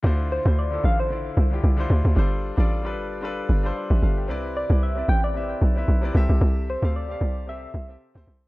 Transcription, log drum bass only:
X:1
M:4/4
L:1/16
Q:"Swing 16ths" 1/4=113
K:Ddor
V:1 name="Log drum bass" clef=bass
D,,3 D,,3 A,,,4 C,,2 C,,2 D,, D,, | G,,,3 A,,,3 G,,,4 G,,,2 z A,,, G,,,2 | C,,3 C,,3 A,,,4 B,,,2 B,,,2 C,, C,, | C,,3 D,,3 C,,4 C,,2 z D,, C,,2 |]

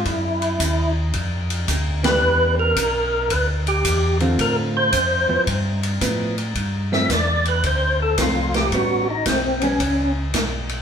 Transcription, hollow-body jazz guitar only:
X:1
M:4/4
L:1/8
Q:"Swing" 1/4=111
K:Ddor
V:1 name="Hollow-body jazz guitar"
z6 z [E,B,DG]- | [E,B,DG]2 z4 z [D,CFA]- | [D,CFA]2 z [F,B,E] z2 [F,B,E] z | [K:Gmix] z [F,A,C] z4 [F,A,C]2 |
[G,B,^C] z2 [G,B,C] z4 |]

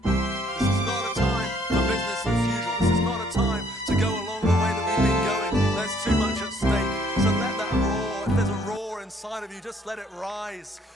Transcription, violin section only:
X:1
M:4/4
L:1/8
Q:1/4=110
K:C
V:1 name="Violin section"
c'2 d'2 c'4 | _b4 =b4 | a4 b4 | c'4 a g g2 |]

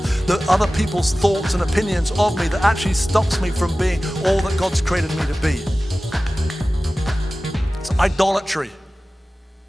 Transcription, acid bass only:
X:1
M:4/4
L:1/16
Q:"Swing 16ths" 1/4=128
K:Ebm
V:1 name="Acid bass" clef=bass
E,, _F,, E, E, G,, E,, E,, z E,, F,, G,, E, z2 E,, z | E,, z G,, B,, E,, E,, E,, z E,, E,, G,,2 E,, z E,, E,, | E,, _F,, E, E, G,, E,, E,, z E,, F,, G,, E, z2 E,, z | E,, z G,, B,, E,, E,, E,, z E,, E,, E,, E, E,, z2 E, |
E,, z2 E,,2 z8 z3 |]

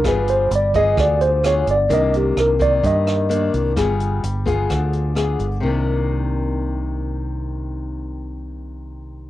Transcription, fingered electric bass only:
X:1
M:4/4
L:1/8
Q:1/4=129
K:Cm
V:1 name="Fingered electric bass" clef=bass
G,,,2 G,,,2 D,,3 G,,, | C,,2 C,,2 G,,3 C,, | G,,,2 G,,,2 D,,3 G,,, | C,,8- |
C,,8 |]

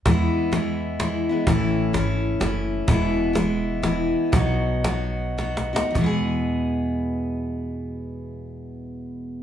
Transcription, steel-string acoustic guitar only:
X:1
M:3/4
L:1/8
Q:"Swing" 1/4=119
K:E
V:1 name="Steel-string acoustic guitar"
[E,G,B,E]2 [E,G,B,E]2 [E,G,B,E] [G,B,E] | [A,,E,A,CE]2 [E,A,CE]2 [E,A,CE]2 | [E,,B,,E,G,B,E]2 [E,G,B,E]2 [E,G,B,E]2 | [B,,F,B,DF]2 [F,B,DF]2 [F,B,DF] [B,DF] |
[E,,B,,E,G,B,G]6- | [E,,B,,E,G,B,G]6 |]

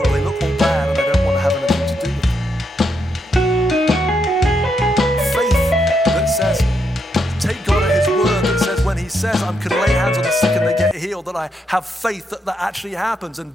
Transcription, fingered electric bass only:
X:1
M:4/4
L:1/8
Q:"Swing" 1/4=110
K:F#dor
V:1 name="Fingered electric bass" clef=bass
F,,, C,, D,,2 F,,2 E,, C,, | ^A,,,2 E,,,2 A,,,2 D,,2 | E,,, B,,, C,,2 E,,2 =D,, A,,, | B,,,2 ^E,,,2 F,,,2 ^A,,,2 |
B,,, F,, G,,2 B,,2 A,, F,, |]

